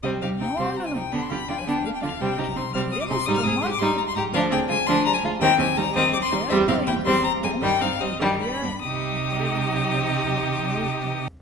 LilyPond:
<<
  \new Staff \with { instrumentName = "Violin" } { \time 3/4 \key c \minor \tempo 4 = 165 ees''8 f''8 g''8 c'''8 bes''16 aes''16 g''8 | b''16 c'''16 b''8 g''16 aes''16 g''8 f''16 g''16 f''8 | g''8 bes''8 c'''8 f'''8 ees'''16 d'''16 c'''8 | ees'''16 f'''16 ees'''8 c'''16 d'''16 c'''8 bes''16 c'''16 bes''8 |
f''8 g''8 aes''8 c'''8 bes''16 aes''8. | g''8 aes''8 bes''8 ees'''8 d'''16 c'''8. | e''8 f''8 g''8 c'''8 bes''8 aes''8 | g''8 f''8 ees''8 g''8 b''4 |
ees'''2.~ | ees'''2. | }
  \new Staff \with { instrumentName = "Violin" } { \time 3/4 \key c \minor c'8 g'8 ees'8 c'8 r8 ees'8 | d'8 g'8 f'8 d'8 r8 f'8 | c'8 g'8 ees'8 c'8 r8 ees'8 | ees'8 aes'8 g'8 ees'8 r8 g'8 |
d'8 aes'8 f'8 d'8 r8 f'8 | c'8 g'8 ees'8 c'8 r8 ees'8 | c'8 g'8 e'8 c'8 r8 c'8 | g8 ees'8 c'8 g8 r8 d'8 |
g'2.~ | g'2. | }
  \new Staff \with { instrumentName = "Viola" } { \clef bass \time 3/4 \key c \minor g8 ees'8 c'8 g8 r8 c'8 | b8 f'8 d'8 b8 r8 d'8 | g8 ees'8 c'8 g8 r8 c'8 | g8 c'8 aes8 g8 r8 aes8 |
f8 c'8 aes8 f8 r8 aes8 | ees8 c'8 g8 ees8 r8 g8 | g8 c'8 bes8 g8 r8 aes8 | ees8 c'8 g8 ees8 r8 b8 |
ees'2.~ | ees'2. | }
  \new Staff \with { instrumentName = "Cello" } { \clef bass \time 3/4 \key c \minor c8 c8 c8 c8 r8 c8 | d8 d8 d8 d8 r8 d8 | c8 c8 c8 c8 r8 c8 | aes,8 aes,8 aes,8 aes,8 r8 aes,8 |
d,8 d,8 d,8 d,8 r8 d,8 | ees,8 ees,8 ees,8 ees,8 r8 ees,8 | e,8 e,8 e,8 e,8 r8 f,8 | g,8 g,8 g,8 g,8 r8 g,8 |
c2.~ | c2. | }
>>